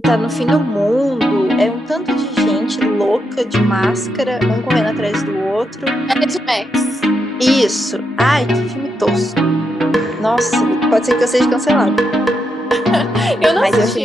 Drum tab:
SD |----------------|----------------|----------------|----------------|

SD |----r--r----r---|--r-r--r----r-r-|